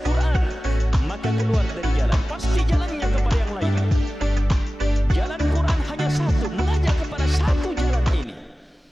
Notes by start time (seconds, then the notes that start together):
Already playing: B3 D4 F#4
0.05 B1 B3 D4 F#4, open hi-hat, shaker
0.21 closed hi-hat, shaker
0.34 A3 C#4 F#4 F#5, kick, shaker
0.51 muted clean electric guitar stroke, closed hi-hat, shaker
0.64 A1 A3 B3 C#4 F#4 C#5, open hi-hat, shaker
0.80 closed hi-hat, shaker
0.93 A3 C#4 F#4, muted clean electric guitar stroke, kick, snare, clap, shaker
1.09 closed hi-hat, shaker
1.24 A2 A3 C#4 F#4 F#5, open hi-hat, shaker
1.40 B3, closed hi-hat, shaker
1.53 A3 C#4 F#4, muted clean electric guitar stroke, kick, shaker
1.69 C#4, closed hi-hat, shaker
1.83 A1 A3 C#4 E4 F#4 A4 F#5, open hi-hat, shaker
1.99 closed hi-hat, shaker
2.12 A3 C#4 A4, kick, snare, clap, shaker
2.29 muted clean electric guitar stroke, closed hi-hat, shaker
2.43 A1 A3 C#4 F#4, open hi-hat, shaker
2.59 F#4, closed hi-hat, shaker
2.72 G3 A3 D4 G4 A4 D5, kick, shaker
2.88 muted clean electric guitar stroke, closed hi-hat, shaker
3.02 G1 A3 D4 F#4 F#5, open hi-hat, shaker
3.18 D4, closed hi-hat, shaker
3.31 A3 D4 E4 G4, kick, snare, clap, shaker
3.47 muted clean electric guitar stroke, closed hi-hat, shaker
3.61 G2 A3 D4 E4 G4 E5, open hi-hat, shaker
3.77 F#4, closed hi-hat, shaker
3.91 A3 D4 G4, muted clean electric guitar stroke, kick, shaker
4.07 closed hi-hat, shaker
4.21 G1 A3 D4 G4 D5, open hi-hat, shaker
4.37 B3, closed hi-hat, shaker
4.50 A3 D4 G4, kick, snare, clap, shaker
4.66 closed hi-hat, shaker
4.80 G1 A3 B3 D4 G4 D5, open hi-hat, shaker
4.96 closed hi-hat, shaker
5.10 D3 A3 D4 F#4 F#5, kick, shaker
5.26 muted clean electric guitar stroke, closed hi-hat, shaker
5.39 D2 A3 B3 D4 F#4 D5, open hi-hat, shaker
5.55 closed hi-hat, shaker
5.68 A3 D4 F#4, muted clean electric guitar stroke, kick, snare, clap, shaker
5.85 closed hi-hat, shaker
5.99 D3 A3 D4 F#4 F#5, open hi-hat, shaker
6.15 B3, closed hi-hat, shaker
6.29 A3 D4 F#4, muted clean electric guitar stroke, kick, shaker
6.45 D4, closed hi-hat, shaker
6.58 D2 A3 D4 E4 F#4 F#5, open hi-hat, shaker
6.74 closed hi-hat, shaker
6.88 A3 D4 F#4, kick, snare, clap, shaker
7.04 muted clean electric guitar stroke, closed hi-hat, shaker
7.18 D2 A3 D4 F#4, open hi-hat, shaker
7.34 F#4, closed hi-hat, shaker
7.47 B3 D4 F#4 D5, kick, shaker
7.63 muted clean electric guitar stroke, closed hi-hat, shaker
7.77 B1 B3 D4 F#4 F#5, open hi-hat, shaker
7.93 D4, closed hi-hat, shaker
8.06 B3 D4 E4 F#4, kick, snare, clap, shaker